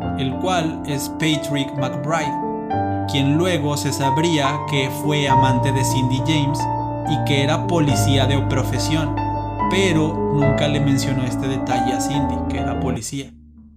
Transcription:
\new Staff \with { instrumentName = "Grand piano" } { \time 3/4 \key g \dorian \tempo 4 = 70 << { f''4. e''8 d''8 a''8 | g''4. bes''8 c'''4 | bes''4. a''8 g''8 r8 | eis''4. a''8 b''4 |
e''4. g''8 a''8 f''8 | } \\ { \tuplet 3/2 { f,8 d'8 e'8 d'8 e'8 d'8 f8 d'8 a8 } | \tuplet 3/2 { g,8 d'8 e'8 d'8 e'8 d'8 d8 d'8 g8 } | \tuplet 3/2 { bes,,8 d'8 e'8 d'8 e'8 d'8 bes,8 d'8 g8 } | \tuplet 3/2 { gis,,8 d'8 e'8 d'8 e'8 d'8 gis,8 d'8 gis8 } |
\tuplet 3/2 { a,,8 cis'8 d'8 cis'8 d'8 cis'8 e,8 cis'8 e8 } | } >> }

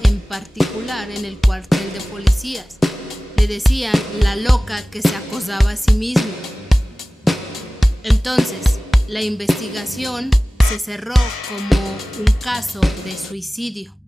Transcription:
\new DrumStaff \with { instrumentName = "Drums" } \drummode { \time 4/4 \tempo 4 = 108 <hh bd>8 hh8 <hh sn>8 hh8 hh8 <hh bd>8 <hh sn>8 hh8 | <hh bd>8 hh8 <hh sn>8 hh8 <hh bd>8 <hh bd>8 <hh sn>8 <hh bd>8 | <hh bd>8 hh8 <hh sn>8 hh8 <hh bd>8 <hh bd>8 <hh sn>8 hh8 | <hh bd>8 hh8 <hh sn>8 hh8 <hh bd>8 <hh bd>8 <hh sn>8 <hh bd>8 |
<hh bd>8 hh8 <hh sn>8 hh8 hh8 <hh bd>8 <cymc bd>4 | <cymc bd>16 hh16 hh16 hh16 <bd sn>16 hh16 hh16 hh16 <hh bd>16 hh16 hh16 hh16 <bd sn>16 hh16 hh16 hh16 | }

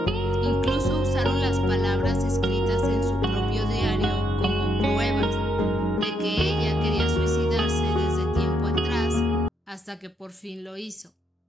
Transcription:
<<
  \new Staff \with { instrumentName = "Clean electric guitar" } { \time 4/4 \key ges \lydian \tempo 4 = 76 bes'8. c''8. bes'4. bes'4 | ges'4 ges'8 ges'8 des'8 bes'4 aes'8 | aes'8. bes'8. aes'4. aes'4 | }
  \new Staff \with { instrumentName = "Nylon-string guitar" } { \time 4/4 \key ges \lydian <ges bes des' f'>8. <bes des' f'>16 <ges bes des' f'>8 <ges bes des' f'>16 <bes des' f'>8. <ges bes des' f'>8 <ges bes des' f'>16 <bes des' f'>16 <ges bes des' f'>16 <bes des' f'>16 | <aes, des ges des' ees' aes'>8. <ges des' ees' aes'>16 <aes, des ges des' ees' aes'>8 <ges des' ees' aes'>16 <ges des' ees' aes'>8. <ges des' ees' aes'>8 <aes, des ges des' ees' aes'>16 <ges des' ees' aes'>16 <ges des' ees' aes'>16 <ges des' ees' aes'>16 | <ees bes des' ges'>16 <bes des' ges'>8 <bes des' ges'>16 <ees bes des' ges'>8 <ees bes des' ges'>4 <ees bes des' ges'>8 <ees bes des' ges'>16 <bes des' ges'>16 <ees bes des' ges'>16 <bes des' ges'>16 | }
  \new Staff \with { instrumentName = "Grand piano" } { \clef bass \time 4/4 \key ges \lydian ges8 des'8 ges8 des'8 ges8 des'8 ges8 des'8 | aes8 aes8 aes8 aes8 aes8 aes8 aes8 aes8 | ees8 bes8 ges'8 bes8 ges'8 bes8 ges'8 bes8 | }
  \new Staff \with { instrumentName = "Fretless electric bass" } { \clef bass \time 4/4 \key ges \lydian ges,,8. ges,,16 ges,,4. ges,,4. | aes,,8. ges,,2~ ges,,8. r8 | ees,8. ees,16 ees,4. ees,4. | }
>>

